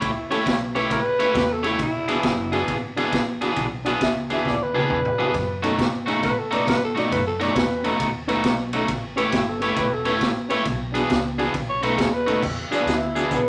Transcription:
Already playing: clean electric guitar A3 E4 G4 C#5, tenor saxophone E4
0.02 upright bass C#2, kick, snare, ride
0.30 clean electric guitar A3 E4 G4 C#5, reed electric piano C#4 G4 A4, muted upright bass stroke, snare, ride
0.46 upright bass B1, kick, snare, ride
0.75 clean electric guitar A3 E4 G4 C#5, reed electric piano C#4 G4 B4, snare, ride
0.90 upright bass A1, tenor saxophone B4, kick, snare, ride
1.19 clean electric guitar A3 E4 G4 C#5, reed electric piano C#4 G4 B4, snare, ride
1.35 upright bass E2, kick, snare, ride
1.53 tenor saxophone A4
1.63 clean electric guitar A3 E4 G4 C#5, reed electric piano C#4 G4 A4, snare, ride
1.67 tenor saxophone E4
1.79 upright bass E1, tenor saxophone E4, kick, snare, ride
2.08 clean electric guitar E3 B3 D4 G#4, reed electric piano D4 F#4 G#4, snare, ride
2.23 upright bass F#1, kick, snare, ride
2.51 clean electric guitar E3 B3 D4 G#4, reed electric piano D4 F#4 G#4, snare, ride
2.68 upright bass G#1, kick, snare, ride
2.97 clean electric guitar E3 B3 D4 G#4, reed electric piano D4 F#4 G#4, snare, ride
3.12 upright bass A1, kick, snare, ride
3.41 clean electric guitar E3 B3 D4 G#4, reed electric piano D4 F#4 G#4, muted upright bass stroke, snare, ride
3.56 upright bass B1, kick, snare, ride
3.85 clean electric guitar E3 B3 D4 G#4, reed electric piano D4 F#4 G#4, snare, ride
4.01 upright bass C#2, tenor saxophone E5, kick, snare, ride
4.30 clean electric guitar E3 B3 D4 G#4, reed electric piano D4 F#4 G#4, tenor saxophone E5, snare, ride
4.45 upright bass D2, tenor saxophone D5, kick, snare
4.63 tenor saxophone B4
4.74 clean electric guitar E3 B3 D4 G#4, reed electric piano D4 F#4 B4, high tom
4.79 tenor saxophone B4
4.90 upright bass E2, kick, mid tom
5.05 mid tom
5.18 clean electric guitar E3 B3 D4 G#4, reed electric piano D4 F#4 B4, muted upright bass stroke, floor tom
5.34 upright bass F#2, kick, snare, ride
5.62 clean electric guitar B2 A3 D#4 F#4, reed electric piano C#4 D#4 A4, snare, ride
5.79 upright bass G#2, kick, snare, ride
6.06 clean electric guitar B2 A3 D#4 F#4, reed electric piano C#4 D#4 G#4, snare, ride
6.23 upright bass A2, tenor saxophone B4, kick, snare, ride
6.39 tenor saxophone A4
6.51 clean electric guitar B2 A3 D#4 F#4, reed electric piano C#4 D#4 B4, tenor saxophone D5, snare, ride
6.67 upright bass G#2, tenor saxophone B4, kick, snare, ride
6.84 tenor saxophone A4
6.95 clean electric guitar B2 A3 D#4 F#4, reed electric piano C#4 D#4 F#4, tenor saxophone D5, snare, ride
7.12 upright bass F#2, tenor saxophone B4, kick, snare, ride
7.27 tenor saxophone A4
7.40 clean electric guitar B2 A3 D#4 F#4, reed electric piano C#4 D#4 A4, tenor saxophone D5, snare, ride
7.55 upright bass E2, tenor saxophone B4, kick, snare, ride
7.83 clean electric guitar B2 A3 D#4 F#4, reed electric piano C#4 D#4 A4, snare, ride
8.00 upright bass D#2, kick, snare, ride
8.28 clean electric guitar B2 A3 D#4 F#4, reed electric piano C#4 D#4 B4, snare, ride
8.44 upright bass B1, kick, snare, ride
8.73 clean electric guitar B2 A3 D#4 F#4, reed electric piano C#4 D#4 A4, snare, ride
8.88 upright bass A1, kick, snare, ride
9.16 clean electric guitar A3 E4 G4 C#5, reed electric piano C#4 G4 B4, snare, ride
9.32 upright bass G1, kick, snare, ride
9.36 tenor saxophone E4
9.49 tenor saxophone A4
9.59 clean electric guitar A3 E4 G4 C#5, reed electric piano C#4 G4 B4, snare, ride
9.76 upright bass E1, tenor saxophone B4, kick, snare, ride
9.93 tenor saxophone A4
10.05 clean electric guitar A3 E4 G4 C#5, reed electric piano C#4 G4 B4, snare, ride
10.20 upright bass A1, kick, snare, ride
10.49 clean electric guitar A3 E4 G4 C#5, reed electric piano C#4 G4 B4, snare, ride
10.65 upright bass B1, kick, snare, ride
10.92 clean electric guitar E3 B3 D4 G#4, reed electric piano D4 F#4 G#4, ride
10.96 snare
11.10 upright bass C#2, kick, snare, ride
11.38 clean electric guitar E3 B3 D4 G#4, reed electric piano D4 F#4 G#4, snare, ride
11.54 upright bass B1, kick, snare, ride
11.69 tenor saxophone C#5
11.81 clean electric guitar B2 A3 D#4 F#4, reed electric piano C#4 D#4 A4, tenor saxophone B4, snare, ride
11.97 upright bass D#2, tenor saxophone G#4, kick, snare, ride
12.14 tenor saxophone B4
12.26 clean electric guitar B2 A3 D#4 F#4, reed electric piano C#4 D#4 A4, snare, ride
12.43 upright bass E2, kick, snare, crash
12.71 clean electric guitar E3 B3 D4 G#4, reed electric piano D4 F#4 G#4, muted upright bass stroke, snare, closed hi-hat
12.75 tenor saxophone D4
12.86 upright bass D2, snare, closed hi-hat
12.90 tenor saxophone E4
13.14 clean electric guitar E3 B3 D4 G#4, reed electric piano D4 F#4 G#4, snare, closed hi-hat
13.31 upright bass C#2, tenor saxophone B3, kick, snare, closed hi-hat

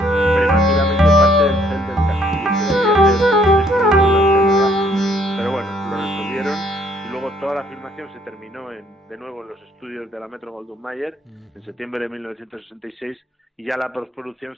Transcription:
Already playing: tanpura G2 G3
0.00 tanpura D3, bansuri B4, tabla na, tabla ge
0.25 tabla ge
0.49 tanpura G3, bansuri C#5, tabla na, tabla ge
0.74 tabla ge
0.99 tanpura G3, bansuri D5, tabla na, tabla ge
1.41 bansuri C#5
1.48 tanpura G2, tabla tin, tabla ge
1.97 tanpura D3, tabla tin, tabla ge
2.22 tabla na
2.33 tabla ke
2.46 tanpura G3, tabla na
2.67 bansuri C#5, tabla ke
2.71 bansuri B4
2.82 bansuri G#4, tabla te
2.95 tanpura G3, bansuri G4, tabla na, tabla ge
3.19 bansuri B4, tabla ke
3.32 bansuri G#4, tabla te
3.44 tanpura G2, bansuri G4, tabla na, tabla ge
3.67 bansuri B4, tabla ke
3.79 bansuri G#4, tabla te
3.92 tanpura D3, bansuri G4, tabla na, tabla ge
4.42 tanpura G3
4.91 tanpura G3
5.39 tanpura G2
5.88 tanpura D3
6.37 tanpura G3

